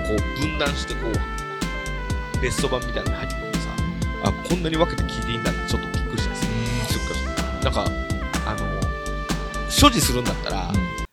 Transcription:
Already playing: analog synth bass C2, string machine D3 C4 E4 G4, oboe E5
0.06 synth pluck C4
0.18 oboe C5, kick, closed hi-hat
0.30 synth pluck E4
0.42 analog synth bass C2, synth pluck D3, kick, closed hi-hat
0.54 synth pluck D5
0.66 analog synth bass C2, synth pluck D3, oboe A4, snare, closed hi-hat
0.78 synth pluck C4
0.90 analog synth bass G1, synth pluck D3, string machine A3 A4, closed hi-hat
1.02 synth pluck G4, oboe B4
1.14 synth pluck D3, oboe A4, kick, closed hi-hat
1.26 synth pluck A3
1.38 synth pluck D3, closed hi-hat
1.50 synth pluck G4
1.62 analog synth bass G1, synth pluck D3, oboe C5, snare, closed hi-hat
1.74 synth pluck D5
1.86 analog synth bass G1, synth pluck D3, closed hi-hat
1.98 synth pluck A3, oboe B4
2.10 kick, closed hi-hat
2.22 synth pluck G4
2.34 analog synth bass G1, synth pluck D3, oboe B4, kick, closed hi-hat
2.46 oboe C5, synth pluck D5
2.58 analog synth bass G1, synth pluck D3, oboe D5, snare, closed hi-hat
2.70 synth pluck A3
2.82 analog synth bass G1, synth pluck D3, closed hi-hat
2.94 synth pluck G4
3.06 analog synth bass A1, string machine C3 E4, synth pluck E3, oboe E5, kick, closed hi-hat
3.18 synth pluck C4
3.30 synth pluck E3, closed hi-hat
3.42 synth pluck A4
3.54 analog synth bass A1, synth pluck E3, oboe C5, snare, closed hi-hat
3.66 synth pluck E5
3.78 analog synth bass A1, synth pluck E3, kick, closed hi-hat
3.90 synth pluck C4
4.02 oboe C5, kick, closed hi-hat
4.14 synth pluck A4
4.26 analog synth bass A1, synth pluck E3, kick, closed hi-hat
4.38 synth pluck E5
4.50 analog synth bass A1, synth pluck E3, snare, closed hi-hat
4.62 synth pluck C4
4.74 analog synth bass A1, synth pluck E3, oboe A4, closed hi-hat
4.86 synth pluck A4
4.98 analog synth bass A1, synth pluck F3, string machine F4 A4, oboe A4, kick, closed hi-hat
5.10 synth pluck C4
5.22 synth pluck F3, closed hi-hat
5.34 synth pluck A4
5.46 analog synth bass A1, synth pluck F3, snare, closed hi-hat
5.58 synth pluck F5
5.70 analog synth bass A1, synth pluck F3, kick, closed hi-hat
5.82 synth pluck C4
5.94 analog synth bass G1, string machine D3 B3 G4 A4, kick, closed hi-hat, reverse cymbal
6.06 synth pluck A4
6.18 analog synth bass G1, synth pluck G3, oboe B4, kick, closed hi-hat
6.30 synth pluck G5
6.42 analog synth bass G1, synth pluck G3, snare, closed hi-hat
6.54 synth pluck B3
6.66 analog synth bass G1, synth pluck G3, open hi-hat
6.78 synth pluck A4
6.90 analog synth bass C2, string machine D3 C4 E4 G4, oboe C5, kick, closed hi-hat, crash, impact
7.14 analog synth bass C2, closed hi-hat
7.26 oboe E5
7.38 analog synth bass C2, snare, clap, closed hi-hat
7.62 analog synth bass D2, kick, closed hi-hat
7.74 oboe E5
7.86 analog synth bass C2, kick, closed hi-hat
8.10 analog synth bass C2, kick, closed hi-hat
8.22 oboe C5
8.34 analog synth bass C2, oboe D5, snare, clap, closed hi-hat
8.58 analog synth bass G1, string machine A3 G4 A4, closed hi-hat
8.82 oboe D5, kick, closed hi-hat
9.06 analog synth bass G1, closed hi-hat
9.30 analog synth bass G1, snare, clap, closed hi-hat
9.54 analog synth bass G1, oboe D5, closed hi-hat
9.78 analog synth bass G1, kick, closed hi-hat
10.02 analog synth bass G1, oboe B4, kick, closed hi-hat
10.26 analog synth bass G1, snare, clap, closed hi-hat
10.50 analog synth bass G1, closed hi-hat
10.74 analog synth bass A1, string machine C3 E4 A4, oboe C5, kick, closed hi-hat
10.98 analog synth bass A1, closed hi-hat

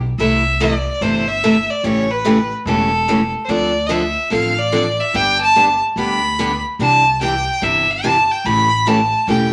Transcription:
Already playing: upright bass B1
0.18 upright bass C2, steel-string acoustic guitar C3 E3 A3 E4 A4, fiddle E5
0.60 steel-string acoustic guitar C3 E3 A3 E4 A4, fiddle D5
1.01 upright bass G1, steel-string acoustic guitar C3 E3 A3 E4 A4, fiddle C5
1.28 fiddle E5
1.44 steel-string acoustic guitar C3 E3 A3 E4 A4
1.70 fiddle D5
1.84 upright bass A1, steel-string acoustic guitar C#3 E3 A3 C#4 G4, fiddle C#5
2.11 fiddle B4
2.25 steel-string acoustic guitar C#3 E3 A3 C#4 G4
2.65 upright bass E1, steel-string acoustic guitar C#3 E3 A3 C#4 G4, fiddle A4
3.08 steel-string acoustic guitar C#3 E3 A3 C#4 G4
3.45 upright bass D2, steel-string acoustic guitar F3, fiddle C5
3.49 steel-string acoustic guitar D3 C4 D4 A4, fiddle D5
3.87 steel-string acoustic guitar D3 F3 C4 D4 A4, fiddle D#5
3.92 fiddle E5
4.30 upright bass A1, steel-string acoustic guitar D3 F3 C4 D4 A4, fiddle F5
4.59 fiddle D5
4.72 steel-string acoustic guitar D3 F3 C4 D4 A4
5.00 fiddle E5
5.14 upright bass G1, steel-string acoustic guitar D3 G3 B3 D4 G4, fiddle G5
5.41 fiddle A5
5.56 steel-string acoustic guitar D3 G3 B3 D4 G4
5.96 upright bass D2, steel-string acoustic guitar D3 G3 B3 D4 G4, fiddle B5
6.39 steel-string acoustic guitar D3 G3 B3 D4 G4
6.79 upright bass C2, steel-string acoustic guitar C3 E3 D4 G4, fiddle A5
7.21 steel-string acoustic guitar C3 E3 D4 G4, fiddle G5
7.62 upright bass G1, steel-string acoustic guitar C3 E3 D4 G4, fiddle E5
7.91 fiddle A5
8.04 steel-string acoustic guitar C3 E3 D4 G4
8.31 fiddle G5
8.45 upright bass A1, steel-string acoustic guitar C#3 E3 A3 C#4 G4, fiddle B5
8.86 steel-string acoustic guitar C#3 E3 A3 C#4 G4, fiddle A5
9.28 upright bass E1, steel-string acoustic guitar C#3 E3 A3 C#4 G4, fiddle G5

